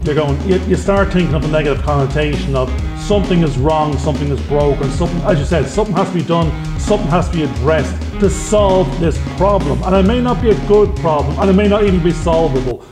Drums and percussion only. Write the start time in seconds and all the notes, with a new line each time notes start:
0.06 ride
0.17 snare
0.28 ride
0.40 snare
0.51 snare, ride
0.63 ride
0.74 snare, ride
0.97 kick, ride
1.19 ride
1.31 kick
1.42 snare, ride
1.54 snare
1.65 snare, ride
1.77 kick
1.88 ride
2.00 snare
2.10 ride
2.22 ride
2.33 snare, open hi-hat
2.56 ride
2.67 snare
2.78 kick, ride
3.01 ride
3.13 kick
3.24 snare, ride
3.36 snare
3.47 ride
3.58 kick
3.70 ride
3.81 snare
3.92 ride
4.04 snare
4.15 snare, ride
4.27 ride
4.38 snare, ride
4.60 kick, ride
4.83 snare, ride
4.95 kick
5.06 snare, ride
5.18 snare
5.29 snare, ride
5.40 kick
5.51 ride
5.63 snare
5.74 ride
5.86 ride
5.97 snare, ride
6.08 snare
6.19 ride
6.31 snare
6.42 kick, ride
6.65 ride
6.76 kick
6.87 snare, ride
6.99 snare
7.10 ride
7.22 kick
7.33 ride
7.45 snare
7.56 ride
7.67 snare
7.78 snare, ride
7.90 ride
8.01 snare, ride
8.24 kick, ride
8.47 ride
8.58 kick
8.69 snare, ride
8.81 snare
8.92 snare, ride
9.04 kick
9.15 ride
9.27 snare
9.38 ride
9.49 ride
9.60 snare, open hi-hat
9.83 ride
9.95 snare
10.06 kick, ride
10.28 ride
10.40 kick
10.51 snare, ride
10.63 snare
10.74 ride
10.86 kick
10.96 ride
11.08 snare
11.19 ride
11.31 snare
11.42 snare, ride
11.54 ride
11.65 snare, ride
11.88 kick, ride
12.10 ride
12.22 kick
12.33 snare, ride
12.45 snare
12.56 snare, ride
12.68 snare